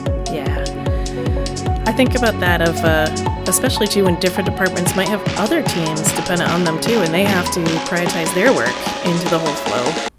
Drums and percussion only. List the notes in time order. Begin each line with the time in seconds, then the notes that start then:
0.06 kick
0.26 closed hi-hat
0.46 kick
0.66 closed hi-hat
0.86 kick
1.06 closed hi-hat, shaker
1.26 kick
1.46 closed hi-hat
1.56 shaker
1.66 kick
1.86 closed hi-hat
2.06 kick
2.16 shaker
2.26 closed hi-hat
2.46 kick
2.66 closed hi-hat
2.76 shaker
2.86 kick
3.06 closed hi-hat
3.17 shaker
3.26 kick
3.46 closed hi-hat
3.66 kick
3.86 closed hi-hat
4.06 kick
4.26 closed hi-hat, shaker
4.46 kick
4.66 closed hi-hat
4.76 shaker
4.86 kick, snare
5.06 closed hi-hat
5.26 kick, snare
5.36 shaker
5.46 closed hi-hat
5.66 kick, snare
5.86 closed hi-hat
5.96 shaker
6.06 kick, snare
6.26 closed hi-hat
6.36 shaker
6.46 kick, snare
6.66 closed hi-hat
6.86 kick, snare
7.06 closed hi-hat
7.26 kick, snare
7.46 closed hi-hat, shaker
7.66 kick, snare
7.86 closed hi-hat
7.96 shaker
8.06 kick, snare
8.26 snare, closed hi-hat
8.46 kick, snare
8.56 shaker
8.66 snare, closed hi-hat
8.86 kick, snare
9.06 snare, closed hi-hat
9.16 shaker
9.26 kick, snare
9.46 snare, closed hi-hat
9.56 shaker
9.66 kick, snare
9.76 snare
9.86 snare, closed hi-hat
9.96 snare